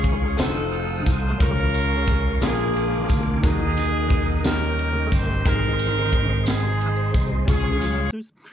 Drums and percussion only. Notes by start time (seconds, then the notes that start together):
0.04 kick, ride
0.38 snare, ride, tambourine
0.73 ride
1.06 kick, ride, tambourine
1.40 kick, ride, tambourine
1.74 ride, tambourine
2.08 kick, ride
2.42 snare, ride, tambourine
2.76 ride
3.09 kick, ride, tambourine
3.44 kick, ride, tambourine
3.77 ride, tambourine
4.10 kick, ride
4.44 snare, ride, tambourine
4.79 ride
5.12 kick, ride, tambourine
5.45 kick, ride, tambourine
5.79 ride, tambourine
6.13 kick, ride
6.46 snare, ride, tambourine
6.81 ride
7.14 kick, ride, tambourine
7.48 kick, ride, tambourine
7.81 ride, tambourine